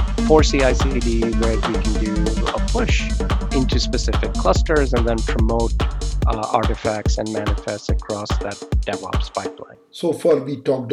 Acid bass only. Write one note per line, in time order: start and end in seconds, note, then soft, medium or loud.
0.08 0.11 G3 medium
0.18 0.30 A#3 loud
0.28 0.35 G3 medium
0.39 0.43 A3 medium
0.49 0.59 A3 medium
0.81 0.87 F3 medium
0.91 0.97 G3 medium
1.01 1.08 A#3 medium
1.22 1.28 G3 medium
1.33 1.42 A3 medium
1.43 1.49 G3 medium
1.53 1.60 G4 medium
1.64 1.70 F3 medium
1.74 1.80 G3 medium
1.85 1.88 A3 medium
1.95 2.01 A3 medium
2.06 2.15 G3 medium
2.16 2.25 F3 medium
2.26 2.30 G3 medium
2.37 2.41 G3 loud
2.58 2.67 G3 medium
2.78 2.82 F3 medium
2.89 2.93 G3 medium
2.99 3.09 A3 medium
3.10 3.13 A3 medium
3.20 3.26 G3 medium
3.31 3.37 G3 medium
3.41 3.45 G3 medium
3.51 3.63 A#3 loud
3.62 3.68 G3 medium
3.72 3.76 A3 medium
3.83 3.92 A3 medium
4.14 4.20 F3 medium
4.24 4.30 G3 medium
4.35 4.41 A#3 medium